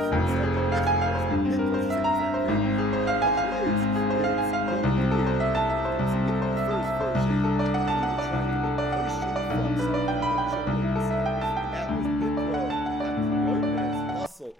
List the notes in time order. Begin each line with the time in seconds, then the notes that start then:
Already playing: G2 A#3 G4 A#4 D#5 G5
0.11 F1 F2
0.27 C4
0.43 G#4
0.57 C5
0.72 F5
0.87 G#5
1.01 F5
1.15 C5
1.30 G2
1.45 C4
1.59 A#4
1.74 C5
1.90 E5
2.04 A#5
2.19 E5
2.34 C5
2.48 G#1 G#2
2.64 C4
2.78 G#4
2.93 C5
3.07 F5
3.22 G#5
3.37 F5
3.52 C5
3.66 G#2
3.81 C4
3.96 G#4
4.10 C5
4.24 F5
4.38 G#5
4.53 F5
4.68 C5
4.83 C2
4.97 C4
5.11 A4
5.26 C5
5.40 E5
5.55 A5
5.70 E5
5.85 C5
5.99 C2
6.13 C4
6.28 A4
6.42 C5
6.57 E5
6.71 A5
6.85 E5
7.00 C5
7.15 C2
7.30 D4
7.44 A4
7.59 D5
7.74 F#5
7.88 A5
8.03 F#5
8.18 D5
8.33 C2
8.49 D4
8.63 A4
8.78 D5
8.92 F#5
9.07 A5
9.22 F#5
9.36 D5
9.50 B1
9.65 D4
9.79 B4
9.94 D5
10.08 G5
10.22 B5
10.38 G5
10.53 D5
10.67 C2
10.82 E4
10.96 A4
11.11 E5
11.26 G5
11.41 A5
11.57 G5
11.72 E5
11.88 D2
12.05 D4
12.22 A4
12.37 D5
12.54 F#5
12.70 A5
12.86 F#5
13.00 D5
13.17 A2
13.32 D4
13.47 A4
13.63 D5
13.77 F#5
13.93 A5
14.09 F#5